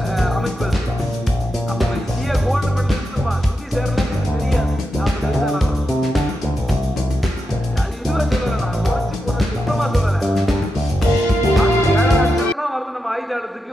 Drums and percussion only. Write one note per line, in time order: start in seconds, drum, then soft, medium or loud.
0.05 closed hi-hat soft
0.05 shaker medium
0.17 kick medium
0.17 closed hi-hat medium
0.17 low conga medium
0.17 shaker medium
0.31 shaker medium
0.44 closed hi-hat medium
0.44 high conga medium
0.44 shaker medium
0.58 closed hi-hat soft
0.58 high conga medium
0.58 shaker medium
0.70 kick loud
0.70 snare loud
0.70 shaker medium
0.75 clap medium
0.85 muted conga soft
0.85 shaker medium
0.98 open hi-hat soft
0.98 low conga medium
0.98 shaker medium
1.13 closed hi-hat soft
1.13 shaker medium
1.27 kick loud
1.27 closed hi-hat medium
1.27 muted conga soft
1.27 shaker medium
1.40 closed hi-hat soft
1.40 muted conga soft
1.40 shaker soft
1.53 closed hi-hat medium
1.53 shaker medium
1.67 closed hi-hat soft
1.67 high conga medium
1.67 shaker soft
1.80 kick loud
1.80 snare loud
1.80 clap medium
1.80 shaker medium
1.95 muted conga soft
1.95 high conga medium
1.95 shaker medium
2.08 open hi-hat medium
2.08 low conga medium
2.08 shaker soft
2.21 closed hi-hat soft
2.21 shaker medium
2.34 kick loud
2.34 closed hi-hat medium
2.34 muted conga soft
2.34 low conga medium
2.34 shaker medium
2.49 closed hi-hat soft
2.49 shaker medium
2.62 closed hi-hat medium
2.62 high conga medium
2.76 closed hi-hat soft
2.76 high conga medium
2.76 shaker medium
2.89 kick loud
2.89 snare loud
2.89 clap medium
2.89 shaker medium
3.05 shaker medium
3.16 closed hi-hat soft
3.16 low conga medium
3.31 closed hi-hat soft
3.31 shaker medium
3.43 kick loud
3.43 closed hi-hat medium
3.43 shaker medium
3.58 closed hi-hat soft
3.58 muted conga soft
3.58 shaker soft
3.71 closed hi-hat medium
3.71 shaker medium
3.85 closed hi-hat soft
3.85 high conga medium
3.85 shaker soft
3.98 kick loud
3.98 snare loud
3.98 clap loud
3.98 shaker medium
4.12 closed hi-hat soft
4.12 muted conga soft
4.12 high conga medium
4.12 shaker medium
4.24 closed hi-hat medium
4.24 low conga medium
4.40 closed hi-hat soft
4.40 shaker medium
4.51 kick medium
4.51 closed hi-hat medium
4.51 low conga medium
4.51 shaker medium
4.68 shaker medium
4.79 closed hi-hat medium
4.79 high conga medium
4.93 closed hi-hat soft
4.93 high conga medium
4.93 shaker medium
5.06 kick loud
5.06 snare medium
5.06 clap medium
5.06 muted conga soft
5.06 shaker medium
5.21 shaker medium
5.33 closed hi-hat medium
5.33 low conga medium
5.48 closed hi-hat soft
5.48 shaker medium
5.61 kick loud
5.61 closed hi-hat medium
5.61 shaker medium
5.75 closed hi-hat soft
5.75 muted conga soft
5.75 shaker soft
5.89 closed hi-hat medium
5.89 shaker medium
6.02 snare soft
6.02 closed hi-hat soft
6.02 high conga medium
6.02 shaker soft
6.15 kick loud
6.15 snare loud
6.15 clap loud
6.15 muted conga soft
6.15 shaker medium
6.29 muted conga soft
6.29 high conga medium
6.29 shaker medium
6.41 closed hi-hat medium
6.41 low conga medium
6.56 closed hi-hat soft
6.56 shaker medium
6.68 kick loud
6.68 closed hi-hat medium
6.68 muted conga soft
6.68 low conga medium
6.68 shaker medium
6.82 closed hi-hat soft
6.82 shaker medium
6.96 closed hi-hat medium
6.96 high conga medium
7.10 closed hi-hat soft
7.10 high conga medium
7.10 shaker medium
7.23 kick loud
7.23 snare loud
7.23 clap medium
7.23 shaker medium
7.36 closed hi-hat soft
7.36 muted conga soft
7.36 shaker medium
7.49 closed hi-hat soft
7.49 low conga medium
7.64 closed hi-hat soft
7.64 shaker medium
7.77 kick loud
7.77 closed hi-hat medium
7.77 muted conga soft
7.77 shaker medium
7.92 closed hi-hat soft
7.92 muted conga soft
7.92 shaker soft
8.05 closed hi-hat medium
8.05 shaker medium
8.17 closed hi-hat soft
8.17 high conga medium
8.17 shaker soft
8.31 kick loud
8.31 snare loud
8.31 clap medium
8.31 muted conga soft
8.31 shaker medium
8.46 high conga medium
8.46 shaker medium
8.58 closed hi-hat medium
8.58 low conga medium
8.73 closed hi-hat soft
8.73 shaker medium
8.85 kick medium
8.85 closed hi-hat medium
8.85 muted conga soft
8.85 low conga medium
8.85 shaker medium
9.00 shaker medium
9.13 closed hi-hat medium
9.13 high conga medium
9.27 closed hi-hat soft
9.27 high conga medium
9.27 shaker soft
9.40 kick loud
9.40 snare loud
9.40 clap medium
9.40 muted conga soft
9.40 shaker medium
9.54 closed hi-hat soft
9.54 muted conga soft
9.54 shaker medium
9.67 open hi-hat soft
9.67 low conga medium
9.81 closed hi-hat soft
9.81 shaker medium
9.94 kick loud
9.94 closed hi-hat medium
9.94 shaker medium
10.07 closed hi-hat soft
10.07 shaker soft
10.20 closed hi-hat medium
10.20 shaker medium
10.35 snare soft
10.35 closed hi-hat soft
10.35 high conga medium
10.35 shaker soft
10.48 kick loud
10.48 snare loud
10.48 clap medium
10.48 shaker medium
10.62 muted conga soft
10.62 high conga medium
10.62 shaker soft
10.74 open hi-hat medium
10.74 low conga medium
10.89 closed hi-hat soft
10.89 shaker medium
11.01 kick loud
11.01 crash loud
11.01 muted conga soft
11.01 low conga medium
11.01 shaker loud
11.17 muted conga soft
11.17 shaker medium
11.29 kick loud
11.29 closed hi-hat medium
11.29 high conga loud
11.29 shaker medium
11.43 closed hi-hat medium
11.43 high conga medium
11.43 shaker medium
11.56 kick loud
11.56 snare loud
11.56 clap medium
11.56 shaker medium
11.72 closed hi-hat soft
11.72 shaker medium
11.83 closed hi-hat medium
11.83 low conga medium
11.97 closed hi-hat medium
11.97 shaker medium
12.11 kick loud
12.11 closed hi-hat loud
12.11 shaker medium
12.25 muted conga soft
12.25 shaker medium
12.38 closed hi-hat medium
12.38 shaker medium